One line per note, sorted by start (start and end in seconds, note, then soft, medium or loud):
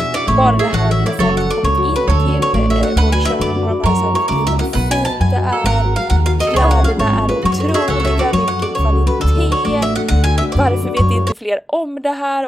0.00 0.12 E2 medium
0.00 0.12 B2 medium
0.00 0.13 D4 soft
0.00 0.13 E4 soft
0.00 0.15 G#4 medium
0.00 0.14 G#4 soft
0.00 0.14 E5 medium
0.14 0.25 D4 soft
0.14 0.26 E4 soft
0.14 0.27 F#4 medium
0.14 0.26 G#4 medium
0.14 0.27 D5 medium
0.27 0.57 A1 loud
0.27 0.58 A3 medium
0.27 0.56 E4 medium
0.27 0.85 C#5 medium
0.44 0.56 E4 soft
0.44 0.57 A4 soft
0.44 0.57 C#5 medium
0.57 0.82 E4 soft
0.57 0.72 G#4 medium
0.57 0.83 A4 soft
0.57 0.73 E5 medium
0.72 1.02 A1 medium
0.72 1.02 E3 medium
0.72 1.05 F#4 medium
0.72 0.90 F#5 medium
0.89 1.03 E4 soft
0.89 1.04 A4 soft
0.89 1.04 C#5 soft
0.89 1.04 E5 medium
1.04 1.15 E4 soft
1.04 1.18 E4 medium
1.04 1.16 A4 soft
1.04 1.16 C#5 medium
1.04 1.11 D5 medium
1.19 1.48 F#1 medium
1.19 1.49 F#3 medium
1.19 2.04 A4 medium
1.19 1.34 C#5 medium
1.35 1.47 F#4 soft
1.35 1.48 A4 soft
1.35 1.48 C#5 medium
1.35 1.49 F#5 medium
1.49 1.73 F#4 soft
1.49 1.73 A4 soft
1.49 1.73 C#5 soft
1.49 1.64 D5 medium
1.63 1.92 C#2 medium
1.63 1.93 C#3 medium
1.63 1.92 C#5 medium
1.77 1.90 F#4 soft
1.77 1.91 A4 soft
1.77 1.91 C#5 soft
1.91 2.04 F#4 soft
1.91 2.04 A4 soft
1.91 2.04 C#5 medium
1.96 2.09 B4 medium
2.08 2.37 D2 loud
2.08 2.37 D3 medium
2.08 2.37 A4 medium
2.08 2.98 C#5 medium
2.25 2.37 D4 soft
2.25 2.37 F#4 soft
2.25 2.38 A4 soft
2.39 2.63 D4 soft
2.39 2.63 F#4 soft
2.39 2.63 A4 soft
2.39 2.54 C#5 medium
2.53 2.81 A1 medium
2.53 2.82 A3 medium
2.53 2.68 D5 medium
2.69 2.79 D4 soft
2.69 2.80 F#4 soft
2.69 2.80 A4 medium
2.69 2.82 E5 medium
2.80 2.92 D4 soft
2.80 2.93 F#4 soft
2.80 2.93 A4 soft
2.80 2.96 F#5 medium
2.96 3.25 D2 medium
2.96 3.26 D3 medium
2.96 3.82 B4 medium
2.96 3.12 F#5 loud
3.12 3.26 D4 soft
3.12 3.26 F#4 soft
3.12 3.27 B4 soft
3.12 3.25 G#5 medium
3.25 3.51 D4 soft
3.25 3.51 F#4 soft
3.25 3.51 B4 soft
3.25 3.30 E5 loud
3.39 3.69 F#2 medium
3.39 3.69 D3 medium
3.39 3.82 D5 medium
3.56 3.68 D4 soft
3.56 3.69 F#4 soft
3.56 3.69 B4 soft
3.69 3.81 D4 soft
3.69 3.82 F#4 soft
3.69 3.82 B4 soft
3.83 4.13 F#2 medium
3.83 4.15 F#3 medium
3.83 4.56 A#4 medium
3.83 4.14 C#5 medium
4.01 4.12 E4 soft
4.01 4.12 F#4 soft
4.01 4.13 A#4 soft
4.13 4.39 E4 soft
4.13 4.39 F#4 soft
4.13 4.40 A#4 soft
4.13 4.28 C#5 medium
4.28 4.60 C#2 medium
4.28 4.59 C#3 medium
4.28 4.44 D5 medium
4.47 4.59 E4 soft
4.47 4.59 F#4 soft
4.47 4.59 A#4 soft
4.47 4.52 E5 loud
4.59 4.72 E4 soft
4.59 4.72 F#4 soft
4.59 4.72 A#4 soft
4.59 4.64 F#5 medium
4.73 5.05 B1 loud
4.73 5.04 B3 medium
4.73 5.52 B4 medium
4.73 4.89 F#5 medium
4.91 5.03 F#4 soft
4.91 5.04 B4 soft
4.91 5.04 D#5 soft
4.91 5.04 G#5 loud
5.05 5.30 F#4 soft
5.05 5.30 B4 soft
5.05 5.30 D#5 soft
5.05 5.19 A5 loud
5.20 5.49 F#2 medium
5.20 5.50 F#3 soft
5.20 5.62 G#5 medium
5.36 5.50 F#4 soft
5.36 5.51 B4 soft
5.36 5.52 D#5 medium
5.51 5.63 F#4 soft
5.51 5.66 A4 medium
5.51 5.63 B4 soft
5.51 5.63 D#5 soft
5.64 5.93 G#1 loud
5.64 5.94 G#3 medium
5.64 6.47 A#4 medium
5.64 5.94 F#5 loud
5.83 5.96 F#4 soft
5.83 5.97 G#4 soft
5.83 5.97 C5 soft
5.96 6.21 F#4 soft
5.96 6.21 G#4 soft
5.96 6.21 C5 soft
5.96 6.09 F5 medium
6.10 6.39 D#2 loud
6.10 6.39 D#3 medium
6.10 6.15 F#5 medium
6.26 6.37 F#4 soft
6.26 6.38 G#4 soft
6.26 6.39 C5 soft
6.26 6.31 F5 loud
6.39 6.50 F#4 soft
6.39 6.51 G#4 soft
6.39 6.51 C5 medium
6.39 6.55 D#5 medium
6.47 6.54 A4 medium
6.53 6.84 C#2 loud
6.53 6.83 C#3 medium
6.53 7.42 G#4 medium
6.53 6.70 C#5 loud
6.67 6.81 C#4 soft
6.67 6.82 F4 soft
6.67 6.82 G#4 soft
6.67 6.84 F#5 loud
6.82 7.07 C#4 soft
6.82 7.08 F4 soft
6.82 7.08 G#4 soft
6.82 6.89 F5 medium
6.97 7.28 G#1 loud
6.97 7.27 G#3 medium
6.97 7.27 C#5 medium
7.12 7.27 C#4 soft
7.12 7.27 F4 soft
7.12 7.27 G#4 medium
7.28 7.40 C#4 soft
7.28 7.40 F4 soft
7.28 7.40 G#4 medium
7.28 7.42 B4 medium
7.43 7.73 F#2 medium
7.43 7.73 F#3 soft
7.43 7.71 F#4 medium
7.43 7.51 C#5 medium
7.52 7.59 C#5 medium
7.59 7.72 C#4 soft
7.59 7.72 F#4 soft
7.59 7.73 A4 medium
7.59 7.67 C#5 medium
7.68 7.74 C#5 soft
7.73 7.98 C#4 soft
7.73 7.98 F#4 soft
7.73 7.89 G#4 medium
7.73 7.98 A4 soft
7.73 7.81 C#5 medium
7.73 7.87 E5 medium
7.82 7.89 C#5 soft
7.88 8.18 C#2 medium
7.88 8.18 C#3 medium
7.88 8.21 A4 medium
7.88 7.97 C#5 soft
7.88 8.04 F#5 medium
8.00 8.16 C#4 soft
8.00 8.06 C#5 medium
8.04 8.17 F#4 soft
8.04 8.17 A4 soft
8.04 8.13 C#5 medium
8.04 8.18 E5 medium
8.17 8.29 C#4 soft
8.17 8.30 F#4 soft
8.17 8.33 F#4 soft
8.17 8.30 A4 soft
8.17 8.32 D5 medium
8.32 8.62 F#2 medium
8.32 8.62 F#3 medium
8.32 8.48 C#5 medium
8.48 8.61 C#4 soft
8.48 8.62 F#4 soft
8.48 8.62 A4 soft
8.48 8.63 F#5 medium
8.62 8.87 C#4 soft
8.62 8.87 F#4 soft
8.62 8.88 A4 soft
8.62 8.74 D5 medium
8.75 9.07 C#2 medium
8.75 9.06 C#3 soft
8.75 9.04 C#5 medium
8.92 9.05 C#4 soft
8.92 9.06 F#4 soft
8.92 9.05 A4 soft
9.06 9.18 C#4 soft
9.06 9.19 F#4 soft
9.06 9.19 A4 medium
9.06 9.20 B4 medium
9.20 9.52 D2 medium
9.20 9.50 D3 medium
9.20 9.51 A4 medium
9.36 9.48 D4 soft
9.36 9.48 F#4 soft
9.36 9.49 A4 soft
9.49 9.74 D4 soft
9.49 9.75 F#4 soft
9.49 9.75 A4 soft
9.49 9.64 C#5 medium
9.64 9.96 A1 medium
9.64 9.95 A3 medium
9.64 9.82 D5 medium
9.81 9.95 D4 soft
9.81 9.96 F#4 soft
9.81 9.95 A4 medium
9.81 9.95 E5 loud
9.96 10.08 D4 soft
9.96 10.08 F#4 soft
9.96 10.08 A4 medium
9.96 10.01 F#5 medium
10.08 10.40 D2 medium
10.08 10.39 D3 medium
10.08 10.23 F#5 loud
10.24 10.40 D4 soft
10.24 10.40 F#4 soft
10.24 10.40 B4 soft
10.24 10.37 G#5 loud
10.38 10.65 D4 soft
10.38 10.65 F#4 soft
10.38 10.65 B4 soft
10.38 10.43 E5 medium
10.52 10.84 F#2 medium
10.52 10.85 D3 medium
10.52 10.95 D5 medium
10.70 10.82 D4 soft
10.70 10.83 F#4 soft
10.70 10.83 B4 medium
10.83 10.96 D4 soft
10.83 10.96 F#4 soft
10.83 10.96 B4 soft
10.97 11.28 F#2 medium
10.97 11.29 F#3 medium
10.97 11.26 C#5 medium
11.14 11.28 E4 soft
11.14 11.29 F#4 soft
11.14 11.29 A#4 soft
11.27 11.32 C#5 medium